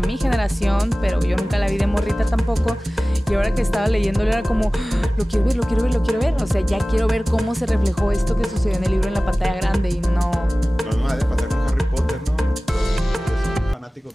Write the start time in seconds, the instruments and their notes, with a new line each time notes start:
0.03 cross-stick, high conga, shaker
0.20 sub bass G1, tine electric piano G3 E4 F4 C5, high conga, shaker
0.33 kick, cross-stick, low conga, shaker
0.49 high conga, shaker
0.62 sub bass A1, tine electric piano G3 E4 F4 C5, shaker
0.80 shaker
0.92 sub bass A#1, tine electric piano A#3 D4 A4 C5, kick, low conga, shaker
1.09 shaker
1.21 high conga, shaker
1.38 cross-stick, high conga, shaker
1.50 kick, low conga, shaker
1.68 high conga, shaker
1.79 sub bass C2, tine electric piano A#3 D4 A4 C5, kick, shaker
1.97 cross-stick, shaker
2.09 sub bass A#1, tine electric piano A#3 D4 A4 C5, kick, shaker
2.27 shaker
2.39 kick, cross-stick, high conga, shaker
2.56 sub bass D2, tine electric piano A#3 D4 A4 C5, high conga, shaker
2.68 cross-stick, low conga, shaker
2.85 high conga, shaker
2.97 sub bass C2, tine electric piano A#3 D4 A4 C5, cross-stick, shaker
3.15 shaker
3.27 sub bass D1, tine electric piano G3 E4 F4 C5, kick, low conga, shaker
3.44 shaker
3.57 high conga, shaker
3.73 cross-stick, high conga, shaker
3.86 kick, low conga, shaker
4.03 high conga, shaker
4.14 sub bass F1, tine electric piano G3 E4 F4 C5, kick, shaker
4.32 cross-stick, shaker
4.45 sub bass D1, tine electric piano G3 E4 F4 C5, kick, shaker
4.62 shaker
4.74 cross-stick, high conga, shaker
4.91 sub bass G1, tine electric piano G3 E4 F4 C5, high conga, shaker
5.03 kick, cross-stick, low conga, shaker
5.20 high conga, shaker
5.33 sub bass A1, tine electric piano G3 E4 F4 C5, shaker
5.51 shaker
5.62 sub bass A#1, tine electric piano A#3 D4 A4 C5, kick, low conga, shaker
5.79 shaker
5.92 high conga, shaker
6.09 cross-stick, high conga, shaker
6.21 kick, low conga, shaker
6.39 high conga, shaker
6.50 sub bass C2, tine electric piano A#3 D4 A4 C5, kick, shaker
6.68 shaker
6.80 sub bass A#1, tine electric piano A#3 D4 A4 C5, kick, shaker
6.98 shaker
7.09 cross-stick, high conga, shaker
7.26 sub bass D2, tine electric piano A#3 D4 A4 C5, high conga, shaker
7.39 cross-stick, low conga, shaker
7.55 high conga, shaker
7.68 sub bass C2, tine electric piano A#3 D4 A4 C5, shaker
7.86 shaker
7.97 sub bass D1, tine electric piano G3 E4 F4 C5, kick, low conga, shaker
8.14 shaker
8.27 high conga, shaker
8.44 cross-stick, high conga, shaker
8.56 kick, low conga, shaker
8.74 high conga, shaker
8.85 sub bass F1, tine electric piano G3 E4 F4 C5, kick, shaker
9.03 cross-stick, shaker
9.15 sub bass D1, tine electric piano G3 E4 F4 C5, kick, shaker
9.33 shaker
9.45 cross-stick, high conga, shaker
9.61 sub bass G1, tine electric piano G3 E4 F4 C5, high conga, shaker
9.74 kick, cross-stick, low conga, shaker
9.91 high conga, shaker
10.03 sub bass A1, tine electric piano G3 E4 F4 C5, shaker
10.21 shaker
10.33 sub bass A#1, tine electric piano A#3 D4 A4 C5, kick, low conga, shaker
10.50 shaker
10.62 high conga, shaker
10.79 cross-stick, high conga, shaker
10.92 kick, low conga, shaker
11.09 high conga, shaker
11.20 sub bass C2, tine electric piano A#3 D4 A4 C5, kick, shaker
11.38 cross-stick, shaker
11.50 tine electric piano A#3 D4 A4 C5, kick, shaker
11.68 sub bass A#1, shaker
11.80 kick, cross-stick, high conga, shaker
11.97 sub bass D2, tine electric piano A#3 D4 A4 C5, high conga, shaker
12.09 cross-stick, low conga, shaker
12.26 sub bass A#1, high conga, shaker
12.38 sub bass C2, tine electric piano A#3 D4 A4 C5, cross-stick, shaker
12.56 shaker
12.68 sub bass D1, analog synth pad C3 F3 G3 E5, tine electric piano G3 E4 F4 C5, alto saxophone A4, kick, crash, low conga, shaker
12.85 shaker
12.98 alto saxophone G4, clean electric guitar C5, high conga, shaker
13.15 clean electric guitar A4, cross-stick, high conga, shaker
13.27 clean electric guitar F4, kick, low conga, shaker
13.45 high conga, shaker
13.56 sub bass F1, tine electric piano G3 E4 F4 C5, clean electric guitar G4, kick, mid tom, high conga, shaker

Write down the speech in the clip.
mi generación, pero yo nunca la vi de morrita tampoco. Y ahora que estaba leyéndolo era como, "Ah, lo quiero ver, lo quiero ver, lo quiero ver. O sea, ya quiero ver cómo se reflejó esto que sucedió en el libro en la pantalla grande y no... Lo mismo de pasar con Harry Potter, ¿no? Los que son fanáticos